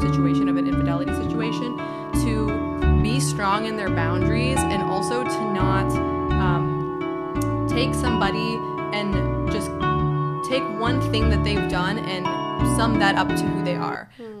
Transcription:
Already playing: D3 F#3 E4 F#4 A4 D6
0.01 D3 C#4
0.72 C#2 D4
1.06 E2 D3 G#3 D4 F#4
1.26 E3
1.43 B5
1.78 E4
2.13 B1 D4
2.48 E2 E4
2.82 D2 E3 F#4
3.00 D3
3.52 E4
3.86 A1 D4
4.21 D2 E4
4.56 E2 D3 G#3 F#4 G#5
4.73 E3
5.25 E4
5.60 B1 D4
5.94 E2 E4
6.29 D2 E3 F#4
6.47 D3
7.01 E4
7.35 A1 D4
7.70 D2 E4
8.06 E2 D3 G#3 F#4 B5
8.23 E3
8.78 E4
9.12 B1 D4
9.47 E2 E4
9.81 D2 E3 D4 F#4 C#6
9.99 D3
10.52 E4
10.86 A1 D4
11.21 D2 E4
11.55 E2 D3 G#3 F#4
11.72 E3
12.25 E4 B5
12.59 B1 D4
12.94 E2 E4
13.28 E2 F#4 G#4
13.47 E3

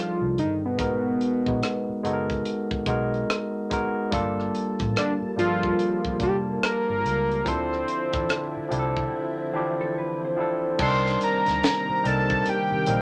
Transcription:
Already playing: G3 C4 D4 D#4 F4 G#4 A4
0.00 F4
0.21 C2
0.38 G1 D#4, closed hi-hat
0.65 B3
0.77 G#1 G#3 B3 D#4 F#4 A#4, kick, closed hi-hat
1.21 closed hi-hat
1.46 A#1 G#3 B3 D#4 F#4 B4, kick
1.63 cross-stick, closed hi-hat
1.89 muted fingered electric bass stroke
2.03 F#1 G#3 B3 D#4 F#4 A4, closed hi-hat
2.13 A#4
2.30 kick, closed hi-hat
2.45 closed hi-hat
2.71 kick
2.86 B1 G#3 B3 D#4 F#4 A#4, kick, closed hi-hat
3.14 closed hi-hat
3.30 cross-stick, closed hi-hat
3.70 G#3 B3 D#4 F#4 A#4, kick, closed hi-hat
4.11 G1 F3 G3 A#3 D4 F4 A4 A5, kick, closed hi-hat
4.40 cross-stick
4.55 closed hi-hat
4.79 A1, kick, cross-stick, closed hi-hat
4.96 D4, cross-stick, closed hi-hat
5.22 muted fingered electric bass stroke
5.36 G1 G3 A#3 D4 F4 G#4, closed hi-hat
5.46 A4
5.63 kick
5.79 closed hi-hat
6.05 muted fingered electric bass stroke, kick
6.19 F1 G3 A#3 D4 F4 G4 A5, kick, closed hi-hat
6.63 A#4, cross-stick, closed hi-hat
6.89 G1
7.05 C#2, closed hi-hat
7.31 closed hi-hat
7.44 D2 D3 F3 C4 D4 E4 A4 C5, kick, closed hi-hat
7.73 cross-stick
7.88 closed hi-hat
8.12 E2 F3 C4 D4 E4 A4, kick, cross-stick, closed hi-hat
8.29 cross-stick, closed hi-hat
8.57 muted fingered electric bass stroke
8.69 C2 F3 C4 D4 E4 G4, closed hi-hat
8.79 A4
8.97 kick
9.53 E3 C4 D4 E4 G4
9.59 F3
9.81 A4
9.98 B4
10.25 C5
10.36 F3 C4 D4 E4 A4
10.78 C2 C3 D#3 G3 A#3 C4 D4 D#4 A4, kick, crash
10.82 C6
10.88 A#4
11.06 snare
11.21 A#5, closed hi-hat
11.46 D2, snare, closed hi-hat
11.63 snare, closed hi-hat
11.89 muted fingered electric bass stroke
12.03 C2 G3 C4 D4 D#4 A#4 A5, closed hi-hat
12.30 kick
12.46 G5, closed hi-hat
12.71 muted fingered electric bass stroke
12.86 A#1 G3 A#3 C4 D#4 A#4, closed hi-hat

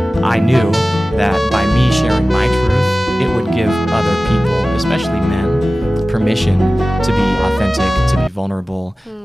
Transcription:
Already playing: E2 A3 B3 C#4 E4 A4 B4
0.13 F#2 E3 B3 C#4 E4
0.33 E3 B3 C#4 E4 E5
0.52 C#3 E3 A3 C#4 E4 F#4 E5
0.72 A3 A4 C#5
0.91 C#3 E3 A3 C#4 F#4
1.11 C#2 A3 A4 C#5
1.31 C#5, muted steel-string acoustic guitar stroke
1.50 E3 A3 C#4 E4 F#4 C#5 E5
1.69 B1 C#3 E3 A3 C#4 F#4
1.89 D#3 A3 C#4 D#4 F#4 D#5
2.08 B2 F#3 B3 D#4 F#4 A4
2.29 F#3 F#4 B4
2.48 B2 F#3 B3 D#4 F#4
2.68 F#2 F#3 F#4 B4
2.87 muted steel-string acoustic guitar stroke
3.07 F#2 F#3 B3 D#4 F#4 B4
3.27 E2 B2 F#3 B3 D#4 F#4
3.46 E3 B3 D#4 E4 F#4 E5
3.66 B2 E3 G#3 B3 E4 G#4 E5
3.86 G#3 G#4 B4
4.05 B2 E3 G#3 B3 E4
4.25 B1 G#3 G#4 B4
4.44 B4, muted steel-string acoustic guitar stroke
4.64 E3 G#3 B3 E4 C#5 E5
4.83 C#2 B2 E3 G#3 B3 E4 B4
5.02 E3 G#3 B3 E4 G#4 E5
5.22 C#3 E3 B3 C#4 E4
5.42 G#3 G#4 B4
5.61 C#3 E3 B3 C#4 E4
5.81 G#1 G#3 G#4 B4
6.01 muted steel-string acoustic guitar stroke
6.20 G#1 G#3 B3 C#4 E4 G#4 B4
6.39 F#1 C#3 E3 B3 C#4 E4
6.59 F#3 B3 C#4 E4 F#4 F#5
6.78 C#3 F#3 A#3 C#4 F#4 F#5
6.98 A#3 A#4 C#5
7.17 C#3 F#3 A#3 C#4 F#4
7.38 C#2 A#3 A#4 C#5
7.57 D#5, muted steel-string acoustic guitar stroke
7.76 F#3 A#3 C#4 F#4 C#5 F#5
7.96 B1 C#3 F#3 A#3 C#4 F#4
8.16 D#3 A#3 C#4 D#4 F#4 D#5

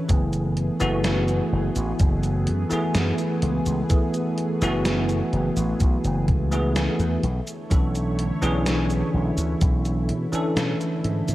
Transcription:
Already playing: E3 C#4 D4 A4
0.08 F#1 E3 A3 B3 G#4, kick, closed hi-hat, cabasa
0.33 closed hi-hat, cabasa
0.57 closed hi-hat
0.80 F#1 E3 A3 B3 F#4, closed hi-hat, cabasa
1.04 snare, closed hi-hat, cabasa
1.28 closed hi-hat, cabasa
1.52 F#1
1.76 A1, closed hi-hat, cabasa
2.00 F#1, kick, closed hi-hat, cabasa
2.23 closed hi-hat, cabasa
2.47 F#2, closed hi-hat
2.70 E3 A3 B3 G#4, muted slap bass stroke, closed hi-hat, cabasa
2.95 F#2, snare, closed hi-hat, cabasa
3.18 closed hi-hat, cabasa
3.42 C#2, closed hi-hat
3.66 C#2, closed hi-hat, cabasa
3.89 E3 A3 B3 G#4, kick, closed hi-hat, cabasa
4.14 closed hi-hat, cabasa
4.38 closed hi-hat
4.62 F#1 E3 A3 B3 F#4, snare, closed hi-hat, cabasa
4.85 snare, closed hi-hat, cabasa
5.09 closed hi-hat, cabasa
5.33 F#1, closed hi-hat
5.56 A1, closed hi-hat, cabasa
5.80 B1, kick, closed hi-hat, cabasa
6.04 F#1, closed hi-hat, cabasa
6.28 C#2, kick, closed hi-hat
6.51 E3 A3 B3 G#4, closed hi-hat, cabasa
6.76 snare, closed hi-hat, cabasa
6.99 E2, closed hi-hat, cabasa
7.23 B1 D3 A3 E4 C#5, closed hi-hat
7.47 closed hi-hat, cabasa
7.70 B1 E3 C#4 D4 A4, kick, closed hi-hat, cabasa
7.95 closed hi-hat, cabasa
8.19 closed hi-hat
8.42 B1 E3 C#4 D4 G#4, closed hi-hat, cabasa
8.66 snare, closed hi-hat, cabasa
8.90 closed hi-hat, cabasa
9.14 B1
9.37 D2, closed hi-hat, cabasa
9.61 B1, kick, closed hi-hat, cabasa
9.85 closed hi-hat, cabasa
10.09 B2, closed hi-hat
10.32 E3 C#4 D4 A4, muted slap bass stroke, closed hi-hat, cabasa
10.56 B2, snare, closed hi-hat, cabasa
10.81 closed hi-hat, cabasa
11.04 G#2 B3, closed hi-hat
11.28 G#2, closed hi-hat, cabasa

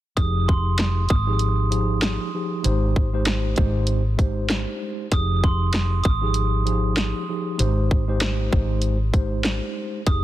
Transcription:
0.17 F1 F3 D#4 G4 G#4 D#6, kick, closed hi-hat
0.48 C6, kick
0.78 snare, closed hi-hat
1.09 G#1 D#6, kick, closed hi-hat
1.26 F3 D#4 G4 G#4
1.39 closed hi-hat
1.70 F3 D#4 G4 G#4, closed hi-hat
2.02 snare, closed hi-hat
2.34 F3 D#4 G4 G#4
2.63 G#1 G#3 D#4 G4 C5, closed hi-hat
2.96 kick
3.13 G#3 D#4 G4 C5
3.25 snare, closed hi-hat
3.56 G#1 G#3 D#4 G4 C5, kick, closed hi-hat
3.87 closed hi-hat
4.17 G#3 D#4 G4 C5, kick, closed hi-hat
4.50 snare, closed hi-hat
5.11 F1 F3 D#4 G4 G#4 D#6, kick, closed hi-hat
5.44 C6, kick
5.73 snare, closed hi-hat
6.04 G#1 D#6, kick, closed hi-hat
6.21 F3 D#4 G4 G#4
6.34 closed hi-hat
6.65 F3 D#4 G4 G#4, closed hi-hat
6.97 snare, closed hi-hat
7.29 F3 D#4 G4 G#4
7.58 G#1 G#3 D#4 G4 C5, closed hi-hat
7.91 kick
8.07 G#3 D#4 G4 C5
8.20 snare, closed hi-hat
8.51 G#1 G#3 D#4 G4 C5, kick
8.82 closed hi-hat
9.12 G#3 D#4 G4 C5, kick, closed hi-hat
9.44 snare, closed hi-hat
10.06 F1 F3 D#4 G4 G#4 D#6, kick, closed hi-hat

